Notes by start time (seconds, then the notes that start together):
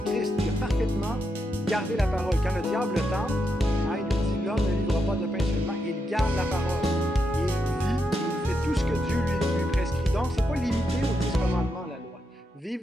Already playing: G#2 F#3 G#3 B3 D#4 F#4 G#4 B4
0.05 G#3 C#4 D#4 F#4 G#4, closed hi-hat
0.24 D#4, closed hi-hat
0.38 G#1 G#4, snare
0.56 closed hi-hat
0.69 G#1 G#2 E3 G#3 C#4 E4 B4, kick, closed hi-hat
0.88 closed hi-hat
1.03 E3, closed hi-hat
1.21 closed hi-hat
1.35 B3, closed hi-hat
1.53 G#2, closed hi-hat
1.67 C#4, snare
1.85 closed hi-hat
2.00 E2 B3 F#4, kick, closed hi-hat
2.18 closed hi-hat
2.32 G#1 G#4, kick, closed hi-hat
2.49 closed hi-hat
2.63 G#3 C#4 E4 B4, closed hi-hat
2.81 closed hi-hat
2.96 B1 G#4 C#5, snare
3.14 closed hi-hat
3.28 G1 G#3 B3 B4, closed hi-hat
3.47 closed hi-hat
3.60 G#1 G#3 C#4 E4 G#4 B4, kick, snare, crash
3.95 E4
4.10 G#1 G#3 C#4 E4 B4, kick, snare
4.56 G#1 G#3 C#4 E4 B4, kick, snare
4.89 G#1 G#3 C#4 E4 B4, kick, snare
5.39 G#1 G#3 C#4 E4 B4, kick, snare, crash
6.18 E1 E3 B3 C#4 E4 G#4 B4 C#5, kick, crash
6.37 closed hi-hat
6.51 E1 C#4 G#4, closed hi-hat
6.69 closed hi-hat
6.82 E2 B3 C#4 E4 G#4 C#5, snare, tambourine
7.01 closed hi-hat
7.15 C#4, kick, closed hi-hat
7.33 E1, closed hi-hat
7.48 G#1 B3 F#4, closed hi-hat
7.66 closed hi-hat
7.80 F#1 G#4, closed hi-hat
7.98 G#4, closed hi-hat
8.12 C#4, snare, tambourine
8.30 closed hi-hat
8.45 D#1 G#4 A#4, open hi-hat
8.63 closed hi-hat
8.76 E1 E3 B3 C#4 E4 G#4 B4 C#5, kick, closed hi-hat
8.95 closed hi-hat
9.09 E1 C#4, closed hi-hat
9.27 closed hi-hat
9.41 E2 B3 C#4 E4 G#4 C#5, snare, tambourine
9.59 closed hi-hat
9.74 C#4, kick, closed hi-hat
9.91 E1, closed hi-hat
10.06 E1 B3, kick, closed hi-hat
10.24 closed hi-hat
10.38 E1 G#4 E5, kick, closed hi-hat
10.55 G#5, closed hi-hat
10.70 E1 C#4 B5, snare
10.88 snare
11.02 A#1 G#4, snare
11.21 snare
11.34 B1 F#3 B3 D#4 F#4 B4, kick, crash